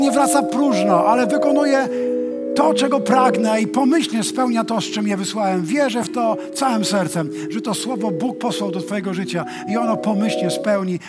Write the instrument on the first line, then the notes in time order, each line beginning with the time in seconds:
vibraphone
0.05 D#4 F5
0.20 C5
0.33 F#4
0.48 C5
0.62 F#4 D#5
0.77 C5
0.90 F#4 D#5
1.05 C5
1.18 A#4
1.31 C5
1.46 F#4
1.60 C5
1.74 B3 B4
1.89 G#4
2.03 D#4
2.17 G#4
2.31 D#4 C#5
2.46 G#4
2.62 G#3 B4
2.78 G#4
2.92 F4 C#5
3.07 D#4 B4
3.21 F4 A#4
3.37 G#4
3.52 D#4 G#4
3.68 G#4
3.83 F#4
3.98 G#4
4.14 F#4
4.29 G#4
4.45 F#4
4.59 G#4
4.76 F#4
4.90 G#4
5.07 F#4
5.22 G#4
5.38 D#4
5.67 F#4
5.95 F4
6.26 F#4 C#5
6.55 F4
6.85 F#4
7.13 D#4 G#4
7.42 F4
7.70 D#4 A#4
7.98 F4 B4
8.27 D#4
8.55 F4
8.82 B3 F#4
9.11 F4
9.39 D#4 F#5
9.70 F4 D#5
9.84 C#5
9.98 D#4 B4
10.13 C#5
10.27 F4 D#5
10.55 C#4 C#5
10.70 B4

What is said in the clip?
nie wraca próżno, ale wykonuje to, czego pragnę i pomyślnie spełnia to, z czym je wysłałem. Wierzę w to całym sercem, że to słowo Bóg posłał do Twojego życia i ono pomyślnie spełni